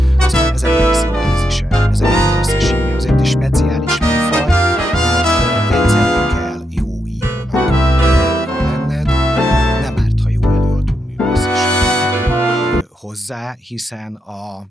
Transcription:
Already playing: C2 E3 A3 B3 D4 G4
0.19 D4 F#4 G4 B4 F#5
0.33 B1 E3 B3 D4 E4 A4 B4 E5
0.63 E3 A3 B3 D4 E4 G4 A4 B4 E5
0.79 A1
1.09 F3 G#3 C4 D4 F4 G#4 D5
1.25 F1
1.71 G#1 G#3 C4 D4 F4 G#4 C5 F5
2.01 A#2 D#3 F3 A#3 B3 D#4 F4 G4 B4 D#5 A#5
2.18 G1
2.47 G3 D#4 F4 A#4
2.62 B1 F3 A#3 B3 D#4 G4
3.08 C2 D#3 A#3 C4 D4 G4
3.53 D2 D#3 A#3 C4 D4 A4
3.87 D4 F4 G4 A#4 F5
4.01 D#2 G3 A#3 D4 D#4 G4 D#5
4.31 G3 A#3 D4 D#4 G4 C5 D#5
4.46 F2 D4 F4 G4 F5
4.50 A#4
4.77 F3 G3 A#3 D4 D#4 E4 G4 G#4 D#5, muted upright bass stroke
4.92 E2 B3 D4 F4 G#4 B4 F5
5.24 G#3 B3 D4 E4 G#4 B4 E5
5.39 B2
5.55 G#2
5.69 E2 F3 B3 D4 E4 F4 G#4 B4 F5
5.85 G#2
6.00 E2
6.16 D2
6.31 E2
6.77 A1
7.20 B1 A3 C4 G4 B4
7.53 G3 B3 C4 D4 E4 F#4 G4 A4 B4 F#5
7.67 C2 G3 C4 E4 G4 B4 E5
7.98 G3 A3 C4 E4 G4 B4 E5
8.13 E2
8.46 F#3 A3 C4 E4 F#4 C5
8.60 D2
9.05 C2 A3 C4 E4 F#4 A4 E5
9.35 C3 F#3 A3 C4 D4 E4 F#4 A4 C5 E5 A5
9.39 C5
9.51 B1
9.97 A1
10.43 G1 G3 B3 D4 E4 A4
10.88 B1
11.19 G3 B3 D4 E4 F#4 A4 B4 D5 F#5
11.35 F#2
11.81 G2
12.11 A3 D4 F4 B4
12.26 B2 A3 D4 F4 A4 B4 F5
12.73 D2 F3 A3 B3 D4 A4

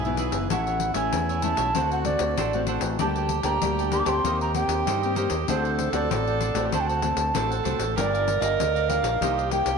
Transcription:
Already playing: B1 G#2 E4 G#5
0.04 E3 B3 E4 G#4 B4 E5, pandeiro
0.17 E4 G#4 B4 E5, pandeiro
0.31 F#1 G#4 B4 E5, pandeiro
0.50 A1 A2 A3 C#4 E4 A4 C#5 E5 F#5, pandeiro
0.66 A4 C#5 E5, pandeiro
0.80 muted cavaquinho stroke, pandeiro
0.94 A1 A3 C#4 E4 A4 C#5 E5 G#5, pandeiro
1.13 E2 E3, pandeiro
1.29 A4 C#5 E5, pandeiro
1.42 A3 C#4 E4 A4 C#5 E5 A5, pandeiro
1.57 B1 A4 C#5 E5, pandeiro
1.75 D2 D3 A3 C4 D4 F#4 A4 C5 F#5, pandeiro
1.91 A4 C5 F#5, pandeiro
2.05 A3 C4 F#4 D5, muted cavaquinho stroke, pandeiro
2.19 D2, pandeiro
2.37 A1 A2 D4 A4 C5 F#5, pandeiro
2.53 A3 C4 F#4 A4 C5 F#5, pandeiro
2.67 D4 A4 C5 F#5, pandeiro
2.81 A1 A4 C5 F#5, pandeiro
2.98 D2 G3 A#3 D4 G4 A#4 D5 G5 A5, pandeiro
3.15 D5 G5 A5, pandeiro
3.29 muted cavaquinho stroke, pandeiro
3.43 D2 A#3 D4 G4 D5 G5 A5 A#5, pandeiro
3.62 D2 G3 A#3 D4 G4, pandeiro
3.79 D5 G5 A5, pandeiro
3.91 A#3 D4 G4 A#4 D5 G5 A5 C6, pandeiro
3.99 D6
4.05 D2 A#3 C4 G4 D5 G5 A5 C6, pandeiro
4.24 D#2 D#3 D#4 G4 A#4 C5 D#5, pandeiro
4.41 A#4 C5 D#5 A#5, pandeiro
4.54 A#3 C4 G4 G5, muted cavaquinho stroke, pandeiro
4.68 D#2, pandeiro
4.86 G2 D#3 D#4 A#4 C5 D#5, pandeiro
5.02 A#3 C4 G4 A#4 C5 D#5, pandeiro
5.15 A#3 C4 D#4 G4 A#4 C5 D#5, pandeiro
5.30 D#2 A#4 C5 D#5, pandeiro
5.48 D2 D3 A3 C4 D4 F#4 A4 C5 F#5, pandeiro
5.64 A4 C5 F#5, pandeiro
5.79 muted cavaquinho stroke, pandeiro
5.92 D2 A3 C4 F#4 A4 C5 D5 F#5, pandeiro
6.11 A1 A2 D5, pandeiro
6.27 A4 C5 F#5, pandeiro
6.40 D4 A4 C5 F#5, pandeiro
6.54 A1 A3 C4 F#4 A4 C5 F#5, pandeiro
6.65 G4
6.72 D2 D3 D4 F#4 A4 C5 F#5 A5, pandeiro
6.80 G5
6.87 A4 C5 F#5 A5, pandeiro
7.02 A3 C4 F#4, muted cavaquinho stroke, pandeiro
7.16 D2, pandeiro
7.34 A1 A2 A3 C4 D4 F#4 A4 C5 F#5, pandeiro
7.51 A4 C5 F#5, pandeiro
7.64 C2 A3 C4 D4 F#4 A4 C5 F#5, pandeiro
7.78 A1 A4 C5 F#5, pandeiro
7.96 G1 G3 D4 F4 G4 A#4 D5 F5, pandeiro
8.13 A#4 D5 F5, pandeiro
8.26 muted cavaquinho stroke, pandeiro
8.40 G1 F4 A#4 D5 D#5 F5, pandeiro
8.59 D2 D3, pandeiro
8.75 A#4 D5 F5, pandeiro
8.88 D4 F4 G4 A#4 D5 F5, pandeiro
9.02 A#1 A#4 D5 F5, pandeiro
9.21 C2 C3 A#3 D#4 G4 A#4 C5 D#5, pandeiro
9.37 A#4 C5 D#5, pandeiro
9.51 A#3 D#4 G4 G5, muted cavaquinho stroke, pandeiro
9.65 C2, pandeiro

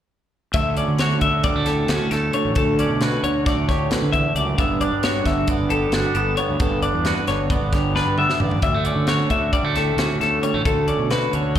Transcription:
0.54 D2 A3 E5, kick, closed hi-hat
0.77 C#4 D5, closed hi-hat
0.88 D3
0.99 F#4 C#5, snare, closed hi-hat
1.21 D2 D3 E5, kick, closed hi-hat
1.44 G3 D5, kick, closed hi-hat
1.55 D2 A3
1.66 A2 G4 A4, snare, closed hi-hat
1.88 D2 C#4 F#4, snare, closed hi-hat
2.11 D2 A3 A4, snare, closed hi-hat
2.33 D2 A3 C#5, closed hi-hat
2.45 A1
2.55 D2 A3 A4, kick, closed hi-hat
2.79 C#4 D5, closed hi-hat
2.90 B2
3.01 F#4 B4, snare, closed hi-hat
3.23 D2 D3 C#5, closed hi-hat
3.46 A3 D5, kick, snare, closed hi-hat
3.57 D2
3.69 A2 G4 C#5, kick, snare, closed hi-hat
3.91 D2 B4, snare, closed hi-hat
4.02 D3
4.13 E2 E5, kick, closed hi-hat
4.35 C#2 F#2 D5, closed hi-hat
4.58 G1 G2 B3 E5, kick, closed hi-hat
4.81 D4 D5, closed hi-hat
4.92 G2
5.03 F#4 C#5, snare, closed hi-hat
5.25 G1 D3 E5, kick, snare, closed hi-hat
5.48 B3 D5, kick, closed hi-hat
5.59 G1
5.70 D3 G4 A4, closed hi-hat
5.92 G1 D4 F#4, snare, closed hi-hat
6.15 G1 B3 A4, closed hi-hat
6.37 G2 B3 C#5, closed hi-hat
6.49 D2
6.60 G1 G2 B3 A4, kick, closed hi-hat
6.82 D4 D5, closed hi-hat
6.93 E2
7.05 F#4 B4, snare, closed hi-hat
7.27 G1 D3 C#5, snare, closed hi-hat
7.50 B3 D5, kick, closed hi-hat
7.61 G1
7.73 D3 G4 C#5, kick, snare, closed hi-hat
7.96 D4 B4, snare
8.06 G2
8.18 B3 E5, mid tom
8.30 snare
8.40 A1 G2 B3 D5, floor tom
8.51 floor tom
8.62 D2 G3 E5, kick, closed hi-hat
8.74 A3
8.85 C#4 D5, closed hi-hat
8.96 D3
9.07 F#4 C#5, snare, closed hi-hat
9.30 D2 D3 E5, kick, closed hi-hat
9.53 G3 D5, kick, closed hi-hat
9.63 D2 A3
9.76 A2 G4 A4, snare, closed hi-hat
9.97 D2 C#4 F#4, snare, closed hi-hat
10.20 D2 A3 A4, snare, closed hi-hat
10.42 D2 G3 C#5, closed hi-hat
10.54 A1 A3
10.65 D2 A3 A4, kick, closed hi-hat
10.88 C#4 D5, closed hi-hat
10.99 B2
11.11 F#4 B4, snare, closed hi-hat
11.33 D2 D3 C#5, closed hi-hat
11.56 kick, closed hi-hat

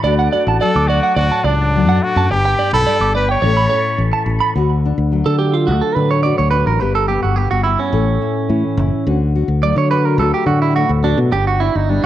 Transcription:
Already playing: A5
0.03 D2 A3 D4 F#4 D5 F#5 D6
0.19 F#5
0.32 F#4 D5
0.47 A1 A5
0.61 F#3 A4 D5
0.75 D2 D6
0.88 A3 F#4 D5
1.03 F#5
1.16 D2 A2 F#4 D5
1.31 A5
1.44 C#2 D4 D5
1.75 F#3 A3
1.87 F#2 F#5
2.03 D4 F#4
2.16 F#2 A5
2.29 G1 G2 B3 D4 G4 G5 B5 D6, muted clean electric guitar stroke
2.45 G5
2.59 D4 D5
2.73 B1 A4 B5
2.86 G3 D5
3.00 G1 D6
3.15 B3 B4 D5
3.29 C#5 G5
3.42 A1 A2 C#4 E4 A4 C#5 A5 C#6
3.57 B5
3.69 A4 C#5
3.98 A1 E3
4.13 A5
4.26 A1 C#4
4.41 B5
4.56 D2 D3 F#4
4.86 D4
4.98 D2
5.12 F#3 A3
5.26 D3 A4
5.39 D4 G4
5.54 F4
5.67 D2 A3 F#4
5.81 A4
5.95 A2 D3 D4 B4
6.11 C#5
6.23 F#4 D5
6.38 D2 C#5
6.51 D4 B4
6.67 A1 A#4
6.80 G1 G2 G3 B3 G4 B4
6.95 A4
7.08 B3 G4
7.23 G1 F#4
7.36 G3 B3 G4
7.51 G1 F#4
7.64 B3 E4
7.79 C#4
7.93 A1 A2 A4
8.22 E4
8.49 A2 E3 C#4
8.77 F#1 E4
9.06 D2 D3 F#4
9.35 F#4
9.48 D2
9.62 F#3 A3 D5
9.76 D3 C#5
9.91 F#4 B4
10.06 A#4
10.18 D2 A3 A4
10.34 G4
10.46 A2 D3 A3 F#4
10.62 E4
10.76 A3 F#4
10.89 D2
11.04 D4 F#4
11.18 B2
11.32 G1 B3 D4 G4, muted nylon-string guitar stroke
11.47 F#4
11.60 D4 E4
11.75 G1 D#4
11.89 G3 B3 D4

